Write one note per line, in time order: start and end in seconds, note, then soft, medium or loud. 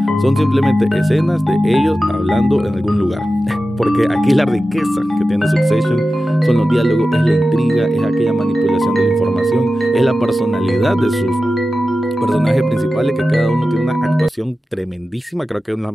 0.08 1.69 G#2 loud
0.36 0.80 C4 loud
0.63 1.08 G#3 medium
0.92 1.36 D#3 medium
1.19 1.63 C4 medium
1.47 1.74 G#3 medium
1.74 3.48 F2 loud
2.02 2.47 D#4 loud
2.29 2.77 G#3 medium
2.59 3.07 C3 medium
2.88 3.38 D#4 medium
3.19 3.51 G#3 medium
3.51 5.37 A#2 medium
3.83 4.34 D4 medium
4.15 4.66 G#3 medium
4.47 4.98 F#3 medium
4.78 5.29 D4 medium
5.10 5.41 G#3 medium
5.42 6.25 D#3 medium
5.56 5.79 C5 loud
5.70 5.93 C4 medium
5.85 6.08 F#4 medium
5.98 6.22 C5 medium
6.13 6.28 C4 medium
6.27 7.11 D#3 medium
6.42 6.65 B4 medium
6.56 6.79 B3 medium
6.70 6.94 F4 medium
6.85 7.08 B4 medium
6.99 7.14 B3 medium
7.13 8.78 D#3 medium
7.27 7.51 A#4 loud
7.42 7.65 A#3 medium
7.56 7.79 C#4 medium
7.70 7.93 A#4 medium
7.84 8.07 A#3 medium
7.98 8.21 C#4 medium
8.13 8.35 A#4 medium
8.26 8.49 A#3 medium
8.41 8.63 C#4 medium
8.55 8.77 A#4 medium
8.69 8.83 A#3 medium
8.82 10.49 G#2 medium
8.96 9.19 A#4 loud
9.11 9.33 A#3 medium
9.25 9.47 C4 medium
9.38 9.61 A#4 medium
9.52 9.75 A#3 medium
9.67 9.89 C4 medium
9.81 10.03 A#4 medium
9.95 10.18 A#3 medium
10.10 10.33 C4 medium
10.25 10.48 A#4 medium
10.39 10.54 A#3 medium
10.54 12.27 G#2 medium
10.69 10.92 B4 medium
10.83 11.07 B3 medium
10.98 11.22 F4 medium
11.13 11.37 B4 medium
11.28 11.52 B3 medium
11.43 11.66 F4 medium
11.57 11.81 B4 medium
11.73 11.96 B3 medium
11.88 12.11 F4 medium
12.03 12.26 B4 medium
12.17 12.32 B3 medium
12.32 13.17 D#3 medium
12.47 12.70 C5 medium
12.62 12.85 C4 medium
12.77 12.99 F#4 medium
12.92 13.14 C5 medium
13.05 13.19 C4 medium
13.20 14.03 D#3 medium
13.34 13.57 B4 medium
13.49 13.71 B3 medium
13.62 13.85 F4 medium
13.76 13.99 B4 medium
13.91 14.05 B3 medium
14.06 14.28 D#3 medium
14.20 14.28 A#4 medium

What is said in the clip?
son simplemente escenas de ellos hablando en algún lugar. Porque aquí la riqueza que tiene Succession son los diálogos, es la intriga, es aquella manipulación de la información, es la personalidad de sus personajes principales que cada uno tiene una actuación tremendísima, creo que es una de las